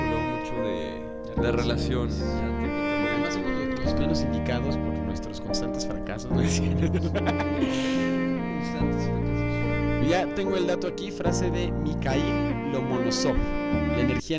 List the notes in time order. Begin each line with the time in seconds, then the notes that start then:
Already playing: D#2 D#3 A#3 D#4 C5
0.54 A#3 D#4 C5
1.36 D2 D3 G3 F4 A#4
2.19 G3 A#3 F4 C5
2.65 D4
3.01 G3 F4 A#4
3.45 C4
3.84 D#2 D#3 G3 A#3 D#4 D5
4.66 G3 D#4 D5
5.47 G3 D#4 D5
6.30 F1 F2 F3 D#4 G#4
7.13 D#3 F3 G#4
7.18 D4
7.58 C4
7.95 F3 D#4 G#4
8.39 A#3
8.79 A#1 A#2 G#3 D4 A#4
9.22 D4
9.62 G#3 D4 A#4
10.44 G#3 D4 A#4
11.25 A#1 A#2 G3 F4 A#4
12.07 G3 D4 F4 A#4
12.52 A#3
12.91 G3 C4 F4 C5
13.36 D4
13.72 D#2 D#3 G3 D4 D5